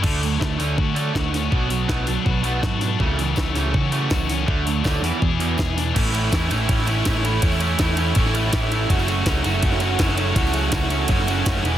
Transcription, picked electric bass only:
X:1
M:4/4
L:1/16
Q:1/4=163
K:A
V:1 name="Picked electric bass" clef=bass
D,,4 D,,2 D,,2 D,4 D,,4 | B,,,4 B,,,2 B,,, z B,,,4 G,,4 | C,,4 C,,2 C,,2 C,4 C,,4 | D,,4 D,,2 E,, z E,,4 E,,4 |
A,,,4 E,,2 A,,,2 A,,,4 A,,,4 | E,,4 E,,4 A,,,4 A,,,4 | F,,,4 C,,2 F,,,2 F,,,4 F,,,4 | C,,4 C,,4 F,,,4 F,,,2 E,,,2 |]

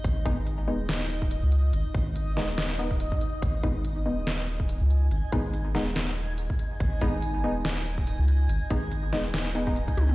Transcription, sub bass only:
X:1
M:4/4
L:1/16
Q:"Swing 16ths" 1/4=142
K:G#m
V:1 name="Sub bass" clef=bass
G,,, z G,,,4 D,,,6- D,,, C,,3 | G,,, z G,,,4 D,,,6- D,,, z3 | G,,, z G,,,4 D,,,6- D,,, C,,3 | G,,, z G,,,4 D,,,6- D,,, z3 |
G,,, z G,,,4 D,,,6- D,,, C,,3 | G,,, z G,,,4 D,,,6- D,,, z C,,2 |]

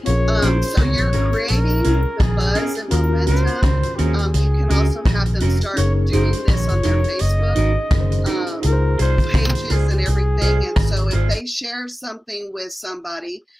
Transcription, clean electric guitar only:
X:1
M:4/4
L:1/8
Q:"Swing 16ths" 1/4=84
K:Db
V:1 name="Clean electric guitar"
z [DAB] z [DAB] z [DAB] z [DAB] | z [DGB] z [DGB] z [DGB] z [DGB] | z [EGB] z [EGB] z [EGB] z [EGB] | z [FAc] z [FAc] z [FAc] z [FAc] |]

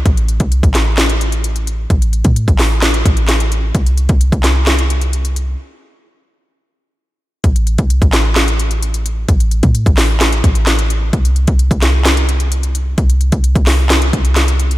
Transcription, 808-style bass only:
X:1
M:4/4
L:1/16
Q:1/4=130
K:Am
V:1 name="808-style bass" clef=bass
A,,,3 C,,2 A,,,8- A,,,3 | A,,,3 A,,2 A,,,4- A,,, A,,,6 | C,,3 C,,2 C,,8- C,,3 | z16 |
A,,,3 C,,2 A,,,8- A,,,3 | A,,,3 A,,2 A,,,4- A,,, A,,,6 | C,,3 C,,2 C,,8- C,,3 | C,,3 C,,2 C,,4- C,, C,,6 |]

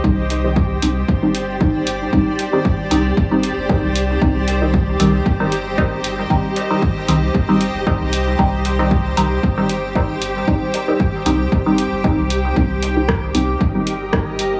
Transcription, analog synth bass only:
X:1
M:4/4
L:1/16
Q:"Swing 16ths" 1/4=115
K:Cm
V:1 name="Analog synth bass" clef=bass
C,,6 C,, z G,,,8 | z6 C,, z G,,,3 G,,, z C,,3 | C,,6 C,, z G,,,8 | z6 C,, z G,,,3 G,,, z C,,3 |
C,,6 C,, z G,,,8 | z6 C,, z G,,,3 G,,, z C,,3 | C,,6 C,, z G,,,8 |]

